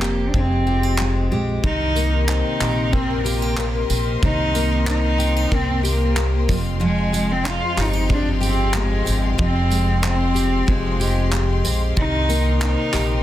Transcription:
Already playing: upright bass F1, twelve-string acoustic guitar F2 C4, steel-string acoustic guitar F3 C4, cello A#3
0.01 twelve-string acoustic guitar G4, steel-string acoustic guitar G4, clap
0.28 cello D4
0.34 upright bass F1, twelve-string acoustic guitar G#3, steel-string acoustic guitar C4, kick
0.39 cello C4
0.67 steel-string acoustic guitar F4, twelve-string acoustic guitar G4
0.83 steel-string acoustic guitar G4
0.98 twelve-string acoustic guitar G#3, clap
1.31 upright bass A#1, steel-string acoustic guitar G#3, twelve-string acoustic guitar G4
1.63 upright bass C2, twelve-string acoustic guitar C3, steel-string acoustic guitar D#3, cello D#4, string section A#4 D#5 G5 C6, kick
1.96 twelve-string acoustic guitar A#3, steel-string acoustic guitar A#3, tambourine
2.27 twelve-string acoustic guitar C4, steel-string acoustic guitar C4, cello D#4, clap
2.60 upright bass A#1, twelve-string acoustic guitar G4, steel-string acoustic guitar G4, clap, tambourine
2.92 twelve-string acoustic guitar A#3, cello C4, steel-string acoustic guitar C4, kick
3.19 cello C4
3.24 cello A#3, steel-string acoustic guitar F4, twelve-string acoustic guitar G4, tambourine
3.42 steel-string acoustic guitar G4
3.57 twelve-string acoustic guitar A#3, steel-string acoustic guitar C4, clap
3.90 upright bass A#1, twelve-string acoustic guitar C4, steel-string acoustic guitar G4, tambourine
4.23 upright bass C2, twelve-string acoustic guitar C3, steel-string acoustic guitar D#3, cello D#4, kick
4.55 twelve-string acoustic guitar A#3, steel-string acoustic guitar A#3, tambourine
4.87 twelve-string acoustic guitar C4, steel-string acoustic guitar C4, cello D#4, clap
5.18 steel-string acoustic guitar F4, twelve-string acoustic guitar G4, tambourine
5.37 steel-string acoustic guitar G4
5.51 upright bass C2, twelve-string acoustic guitar A#3, steel-string acoustic guitar C4, cello C4, kick
5.83 cello A#3, twelve-string acoustic guitar G4, steel-string acoustic guitar G4, tambourine
6.16 twelve-string acoustic guitar A#3, clap
6.48 upright bass F1, twelve-string acoustic guitar F2, steel-string acoustic guitar F3, string section G#3 F5 C6, kick, tambourine
6.80 twelve-string acoustic guitar F2, steel-string acoustic guitar F3, cello G#3
7.12 twelve-string acoustic guitar G#3, steel-string acoustic guitar G#3, tambourine
7.31 cello C4
7.44 twelve-string acoustic guitar C4, cello F4, clap
7.77 upright bass G1, cello D#4, steel-string acoustic guitar F4, twelve-string acoustic guitar G4, clap, tambourine
7.93 steel-string acoustic guitar G4
8.09 twelve-string acoustic guitar G#3, steel-string acoustic guitar C4, kick
8.14 cello D4
8.40 twelve-string acoustic guitar G4, steel-string acoustic guitar G4, tambourine
8.47 cello C4
8.74 twelve-string acoustic guitar G#3, steel-string acoustic guitar C4, clap
8.78 cello G#3
9.05 upright bass G1, twelve-string acoustic guitar C4, steel-string acoustic guitar G4, tambourine
9.38 upright bass F1, twelve-string acoustic guitar F2, steel-string acoustic guitar F3, kick
9.44 cello C4
9.70 twelve-string acoustic guitar G#3, steel-string acoustic guitar G#3, tambourine
10.02 twelve-string acoustic guitar C4, steel-string acoustic guitar C4, clap
10.06 cello C4
10.34 twelve-string acoustic guitar G4, steel-string acoustic guitar G4, tambourine
10.67 upright bass F1, twelve-string acoustic guitar G#3, cello G#3, steel-string acoustic guitar C4, kick
11.00 twelve-string acoustic guitar G4, steel-string acoustic guitar G4, tambourine
11.32 twelve-string acoustic guitar G#3, clap
11.64 upright bass A#1, twelve-string acoustic guitar C4, steel-string acoustic guitar G4, tambourine
11.95 upright bass C2, twelve-string acoustic guitar C3, steel-string acoustic guitar D#3, cello D#4, string section A#4 D#5, kick
12.29 twelve-string acoustic guitar A#3, steel-string acoustic guitar A#3, tambourine
12.60 twelve-string acoustic guitar C4, steel-string acoustic guitar C4, cello D#4, clap
12.93 upright bass A#1, twelve-string acoustic guitar G4, steel-string acoustic guitar G4, clap, tambourine

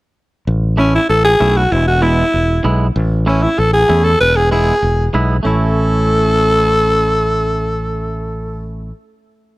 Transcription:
0.47 fingered electric bass A1
0.77 clean electric guitar A3 C#4 E4, alto saxophone C#4
0.95 alto saxophone E4
1.09 fingered electric bass A1, alto saxophone A4
1.25 alto saxophone G#4
1.40 fingered electric bass B1, clean electric guitar A3 C#4 E4
1.57 alto saxophone F#4
1.71 fingered electric bass E1, alto saxophone E4
1.87 alto saxophone F#4
2.02 clean electric guitar G#3 B3 E4, alto saxophone E4
2.34 fingered electric bass E1
2.64 fingered electric bass B1, clean electric guitar G#3 B3 E4
2.96 fingered electric bass A1
3.26 clean electric guitar A3 C#4 E4, alto saxophone C#4
3.43 alto saxophone E4
3.58 fingered electric bass A1, alto saxophone A4
3.73 alto saxophone G#4
3.89 fingered electric bass E2, clean electric guitar A3 C#4 E4
4.04 alto saxophone A4
4.20 fingered electric bass E1, alto saxophone B4
4.36 alto saxophone G#4
4.51 clean electric guitar G#3 B3 E4, alto saxophone G#4
4.82 fingered electric bass E1
5.14 fingered electric bass B1, clean electric guitar G#3 B3 E4
5.43 fingered electric bass A1, clean electric guitar A3 C#4 E4, alto saxophone A4

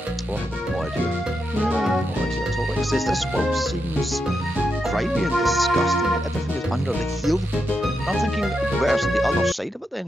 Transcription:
0.07 fingered electric bass A#1, cowbell, long guiro
0.36 nylon-string guitar F4 A#4 C#5, high conga, short guiro
0.51 nylon-string guitar F4 A#4 C#5, accordion A#4, short guiro
0.66 fingered electric bass C#2, accordion C#5, cowbell, low conga, long guiro
0.82 accordion D#5, high conga
0.93 nylon-string guitar F4 A#4, accordion E5, low timbale
0.97 fingered electric bass F2, nylon-string guitar C#5, accordion F5, high conga, low conga, short guiro
1.12 short guiro
1.26 fingered electric bass D#2, cowbell, low conga, long guiro
1.41 accordion A#4
1.56 nylon-string guitar D#4 F#4 A#4, accordion G#4, high conga, short guiro
1.70 accordion C#4 F#4, nylon-string guitar D#4 F#4 A#4, short guiro
1.85 fingered electric bass F#2, cowbell, low conga, long guiro
2.01 high conga
2.13 fingered electric bass A#1, nylon-string guitar D#4 F#4 A#4, accordion A5, high conga, low conga, low timbale, short guiro
2.17 accordion A#5
2.30 short guiro
2.46 fingered electric bass G#1, cowbell, low conga, long guiro
2.76 nylon-string guitar C4 D#4 G#4, accordion D#6, high conga, short guiro
2.91 nylon-string guitar C4 D#4 G#4, accordion A#5, short guiro
3.06 fingered electric bass C2, accordion G#5, cowbell, low conga, long guiro
3.21 accordion F5, high conga
3.35 fingered electric bass D#2, nylon-string guitar C4 D#4 G#4, accordion C5, high conga, short guiro
3.52 short guiro
3.66 fingered electric bass C#2, cowbell, long guiro
3.96 nylon-string guitar C#4 F4 G#4, high conga, short guiro
4.10 nylon-string guitar C#4 F4 G#4, short guiro
4.26 fingered electric bass F2, accordion D#6, cowbell, low conga, long guiro
4.41 accordion A#5, high conga
4.55 fingered electric bass G#1, nylon-string guitar C#4 F4 G#4, accordion G#5, high conga, low conga, short guiro
4.71 accordion D#5, short guiro
4.85 fingered electric bass A#1, accordion F5, cowbell, low conga, long guiro
5.01 accordion C#5
5.15 nylon-string guitar C#4 F4 A#4, accordion A#4, high conga, short guiro
5.30 nylon-string guitar C#4 F4 A#4, accordion F4 A#4, short guiro
5.45 fingered electric bass C#2, cowbell, low conga, long guiro
5.75 fingered electric bass F2, nylon-string guitar C#4 F4 C#5, high conga, short guiro
5.90 short guiro
6.04 fingered electric bass D#2, cowbell, long guiro
6.34 nylon-string guitar D#4 F#4 A#4, high conga, short guiro
6.49 nylon-string guitar D#4 F#4 A#4, short guiro
6.64 fingered electric bass F#2, cowbell, low conga, long guiro
6.79 high conga
6.93 fingered electric bass A#1, nylon-string guitar D#4 F#4 A#4, high conga, short guiro
7.08 short guiro
7.23 fingered electric bass G#1, cowbell, long guiro
7.52 nylon-string guitar D#4 G#4 C5, high conga, short guiro
7.67 nylon-string guitar D#4 G#4 C5, short guiro
7.82 fingered electric bass C2, accordion D#6, cowbell, low conga, long guiro
7.99 accordion A#5, high conga
8.12 fingered electric bass D#2, nylon-string guitar D#4 G#4 C5, accordion G#5, high conga, low timbale, short guiro
8.27 accordion D#5, short guiro
8.42 fingered electric bass C#2, accordion F5, cowbell, long guiro
8.57 accordion C#5
8.71 nylon-string guitar F4 G#4 C#5, accordion A#4, high conga, short guiro
8.86 nylon-string guitar F4 G#4 C#5, accordion C#5, short guiro
9.02 fingered electric bass A#1, cowbell, low conga, long guiro
9.32 fingered electric bass F2, nylon-string guitar F4 A#4 C#5, high conga, low conga, short guiro
9.47 short guiro

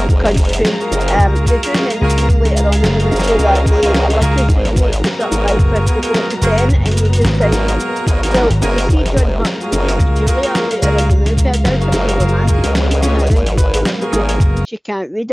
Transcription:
Already playing: string section F#3 A#5, analog synth pad F#3 G#3
0.09 wobble bass F#1, string section G#4, analog synth pad A#4 F5, kick, shaker
0.25 snare, closed hi-hat, shaker
0.28 closed hi-hat
0.31 closed hi-hat
0.34 kick, closed hi-hat
0.37 closed hi-hat, shaker
0.41 closed hi-hat
0.45 closed hi-hat
0.49 closed hi-hat
0.53 string section F5, closed hi-hat, shaker
0.65 snare, shaker
0.80 horn section A#3 F4 F#4 G#4 A#4, shaker
0.91 wobble bass F#1, shaker
1.00 shaker
1.08 closed hi-hat
1.19 slap bass C#2, kick, shaker
1.36 shaker
1.46 horn section A#3 F4 F#4 G#4 A#4, kick, shaker
1.63 horn section A#3 F4 F#4 G#4 A#4, closed hi-hat, shaker
1.74 snare, shaker
1.90 closed hi-hat, shaker
2.01 slap bass C#2, horn section A#3 F4 F#4 G#4 A#4
2.10 shaker
2.18 closed hi-hat, shaker
2.28 analog synth pad G#4, kick, shaker
2.45 snare, closed hi-hat, shaker
2.57 shaker
2.72 closed hi-hat, shaker
2.84 slap bass F#1, snare, shaker
3.00 horn section A#3 F4 F#4 G#4 A#4, closed hi-hat, shaker
3.12 wobble bass F#1, shaker
3.16 snare, shaker
3.19 shaker
3.23 shaker
3.27 closed hi-hat, shaker
3.39 wobble bass C#2, shaker
3.55 closed hi-hat, shaker
3.66 horn section A#3 F4 F#4 G#4 A#4, kick, shaker
3.82 wobble bass C#2, horn section A#3 F4 F#4 G#4 A#4, closed hi-hat, shaker
3.94 snare, shaker
4.10 closed hi-hat, shaker
4.21 slap bass C#2, horn section A#3 F4 F#4 G#4 A#4, snare, shaker
4.38 closed hi-hat, shaker
4.48 wobble bass G#1, analog synth pad F#3 B3 A#4, string section F#4, kick, shaker
4.65 string section B3, snare, closed hi-hat
4.76 kick, shaker
4.93 closed hi-hat, shaker
5.04 snare, shaker
5.20 horn section A#3 B3 F#4 G#4 A#4, shaker
5.32 wobble bass G#1, shaker
5.48 closed hi-hat, shaker
5.59 slap bass F#1, kick, shaker
5.75 shaker
5.87 horn section A#3 B3 F#4 G#4 A#4, kick, shaker
6.03 horn section A#3 B3 F#4 G#4 A#4, closed hi-hat, shaker
6.14 snare, shaker
6.30 closed hi-hat, shaker
6.42 slap bass F#1, horn section A#3 B3 F#4 G#4 A#4, shaker
6.58 closed hi-hat, shaker
6.69 kick, shaker
6.86 snare, closed hi-hat, shaker
6.91 closed hi-hat
6.97 closed hi-hat, shaker
7.05 closed hi-hat
7.13 closed hi-hat, shaker
7.16 shaker
7.21 slap bass G#1, snare, shaker
7.25 shaker
7.30 shaker
7.34 shaker
7.40 horn section A#3 B3 F#4 G#4 A#4, shaker
7.52 wobble bass G#1, snare, shaker
7.68 closed hi-hat, shaker
7.80 shaker
7.96 shaker
8.07 wobble bass G#1, horn section A#3 B3 F#4 G#4 A#4, kick, shaker
8.23 horn section A#3 B3 F#4 G#4 A#4, closed hi-hat, shaker
8.26 shaker
8.31 snare, shaker
8.35 shaker
8.50 slap bass G#1, closed hi-hat, shaker
8.62 wobble bass F#1, horn section A#3 B3 F#4 G#4 A#4, snare, shaker
8.78 closed hi-hat, shaker
8.89 wobble bass F#1, analog synth pad G#3 F5, string section G#4, kick, shaker
9.06 string section F5, snare, closed hi-hat, shaker
9.17 kick, shaker
9.45 snare, shaker
9.61 horn section A#3 F4 F#4 G#4 A#4, shaker
9.72 wobble bass F#1, shaker
9.88 closed hi-hat, shaker
9.99 slap bass C#2, kick, shaker
10.16 shaker
10.27 horn section A#3 F4 F#4 G#4 A#4, kick, shaker
10.43 horn section A#3 F4 F#4 G#4 A#4, closed hi-hat
10.55 snare, shaker
10.71 closed hi-hat, shaker
10.82 slap bass C#2, horn section A#3 F4 F#4 G#4 A#4, shaker
10.98 closed hi-hat, shaker
11.10 kick, shaker
11.26 snare, closed hi-hat, shaker
11.37 kick, shaker
11.54 closed hi-hat, shaker
11.65 slap bass F#1, snare, shaker
11.81 horn section A#3 F4 F#4 G#4 A#4, shaker
11.92 wobble bass F#1, snare, shaker
12.09 closed hi-hat, shaker
12.20 slap bass F#1, swell, shaker
12.28 shaker
12.47 horn section A#3 F4 F#4 G#4 A#4, kick, shaker
12.64 wobble bass C#2, closed hi-hat, shaker
12.75 snare, shaker
12.91 closed hi-hat, shaker
13.02 horn section C#4 F4 F#4 G#4 C#5, snare, shaker
13.19 shaker
13.26 wobble bass G#1, analog synth pad B3, kick, shaker
13.31 string section F#3, shaker
13.36 shaker
13.46 string section B3, snare, closed hi-hat, shaker
13.57 analog synth lead B4, kick, shaker
13.74 analog synth lead B4, closed hi-hat, shaker
13.85 snare, shaker
14.01 horn section A#3 B3 F#4 G#4 A#4, shaker
14.13 wobble bass G#1, analog synth lead G#4, shaker
14.29 analog synth lead G#4, closed hi-hat, shaker
14.40 slap bass F#1, kick, shaker
14.44 string section A#5
14.56 shaker

